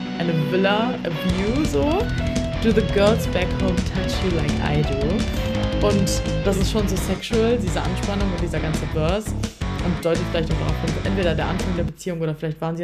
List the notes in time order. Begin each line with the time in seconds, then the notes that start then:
Already playing: B2 F#3 B3 D4 F#4 B4 F#5
0.06 B2 F#3
0.15 B2 F#3
0.23 B2 F#3 B4
0.41 B2 F#3
0.49 B2 F#3
0.58 B2 F#3
0.76 B2 F#3
0.84 B2 F#3
0.94 B2 F#3
1.11 B2 F#3 B3 D4 F#4 B4
1.16 C#5
1.21 B2 F#3
1.29 E1 E2 B2 E3 G#3 B3 E4, kick, china, crash
1.33 D5
1.38 kick
1.46 E1 E2 B2, kick
1.54 E2 B2, kick
1.63 E1 E2 B2, kick, snare, china
1.74 kick
1.81 E2 B2, kick
1.87 E2 B2 E5
1.91 kick
1.99 E1 E2 B2, kick, china
2.03 F#5
2.09 kick
2.16 E1 E2 B2 E5, kick
2.26 E2 B2, kick
2.35 E1 E2 B2, kick, snare, china
2.44 kick
2.52 E1 E2 B2 E3 G#3 B3 E4 D5, kick
2.56 E2 B2
2.62 E2 B2, kick
2.71 E1 E2 B2 E3 G#3 B3 E4 C#5, kick, china
2.80 kick
2.88 E1 E2 B2, kick
2.97 E2 B2, kick
3.06 E2 B2 B4, kick, snare, china
3.15 kick
3.24 E1 E2 B2, kick
3.33 E2 B2, kick
3.42 E1 E2 B2, kick, china
3.51 kick
3.59 E1 E2 B2, kick
3.68 E2 B2, kick
3.77 E1 E2 B2, kick, snare, china
3.86 kick
3.95 E1 E2 B2 E3 G#3 B3 E4 C#5, kick
4.03 E2 B2, kick
4.11 D1 D2 A2 D3 F#3 F#4 D5, kick, china, crash
4.22 kick
4.30 D1 D2 A2, kick
4.39 D2 A2, kick
4.48 D1 D2 A2, kick, snare, china
4.57 kick
4.65 D2 A2 F#5, kick
4.74 D2 A2, kick
4.83 D1 D2 A2 E5, kick, china
4.92 kick
5.01 D1 D2 A2 D5, kick
5.10 D2 A2, kick
5.19 D1 D2 A2, kick, snare, china
5.28 kick
5.36 G1 D2 A2 D3 F#3 F#4 C5, kick
5.46 D2 A2, kick
5.53 G#1 G#2 D#3 G#3 C4 D#4 G#4, kick, china
5.63 kick
5.72 G#1 G#2 D#3, kick
5.80 G#2 D#3, kick
5.89 G#2 D#3, kick, snare, china
5.99 kick
6.08 G#1 G#2 D#3, kick
6.16 G#2 D#3, kick
6.24 G#1 G#2 D#3, kick, snare
6.43 G#1 G#2 D#3
6.53 G#2 D#3
6.61 G#1 G#2 D#3, kick, mid tom
6.78 G#1 G#2 D#3 G#3 C4 D#4 G#4, floor tom
6.88 G#2 D#3
6.97 C#1 C#2 G#2 C#3, kick, crash
7.15 muted distorted electric guitar stroke, muted fingered electric bass stroke, crash
7.31 A1 A2 E3 A3, snare, crash
7.50 C#1 C#2 G#2, crash
7.67 G1 G2 D3 G3, kick, crash
7.85 B1 B2 F#3 B3, kick, crash
8.02 F#1 F#2 C#3 F#3, snare, crash
8.20 G1 G2 D3 G3, kick, crash
8.38 C#1 C#2 G#2, kick, crash
8.55 C#1 C#2 G#2 C#3, crash
8.73 E1 E2 B2 E3, snare, crash
8.90 C#1 C#2 G#2, crash
9.09 kick, crash
9.26 C#1 C#2 G#2, crash
9.43 snare, crash
9.61 F#1 F#2 C#3 F#3, kick, crash
9.78 C#1 C#2 G#2 C#3, kick, crash
9.97 muted distorted electric guitar stroke, crash
10.14 A1 A2 E3 A3, snare, crash
10.33 C#1 C#2 G#2, crash
10.50 G1 G2 D3 G3, kick, crash
10.67 B1 B2 F#3 B3, kick, crash
10.85 F#1 F#2 C#3 F#3, snare, crash
11.03 G1 G2 D3 G3, kick, crash
11.21 C#1 C#2 G#2, kick, crash
11.38 C#1 C#2 G#2 C#3, crash
11.56 E1 E2 B2 E3, snare, crash
11.75 C#1 C#2 G#2, crash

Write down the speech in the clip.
eine Villa, a view, so. Do the girls back home touch you like I do? Und das ist schon so sexual, diese Anspannung und dieser ganze Verse. Und deutet vielleicht auch darauf hin, entweder der Anfang der Beziehung oder vielleicht waren sie